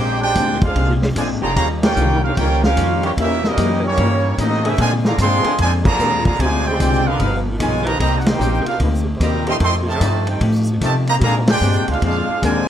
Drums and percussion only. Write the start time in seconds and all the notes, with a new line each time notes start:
0.35 kick, hi-hat pedal, ride
0.61 kick, ride
0.76 kick, ride
1.02 snare
1.16 kick, hi-hat pedal, ride
1.56 kick, ride
1.83 snare, ride
1.96 hi-hat pedal
2.37 kick, ride
2.63 snare
2.77 kick, hi-hat pedal, ride
3.03 ride
3.17 kick, ride
3.44 snare
3.57 kick, hi-hat pedal, ride
3.97 kick, ride
4.38 kick, hi-hat pedal, ride
4.65 ride
4.78 kick, ride
5.05 snare
5.18 kick, hi-hat pedal, ride
5.44 ride
5.58 kick, ride
5.85 kick, crash
5.99 hi-hat pedal
6.25 kick, ride
6.40 kick, ride
6.80 kick, hi-hat pedal, ride
7.20 kick, ride
7.60 kick, hi-hat pedal, ride
7.87 ride
8.00 kick, ride
8.26 snare, ride
8.40 hi-hat pedal
8.66 ride
8.80 kick, ride
9.20 kick, hi-hat pedal, ride
9.47 ride
9.60 kick, ride
10.01 kick, hi-hat pedal, ride
10.27 ride
10.41 kick, ride
10.81 kick, hi-hat pedal, ride
11.07 ride
11.21 kick, ride
11.47 snare, ride
11.62 hi-hat pedal
11.88 ride
12.02 kick, ride
12.42 kick, hi-hat pedal, ride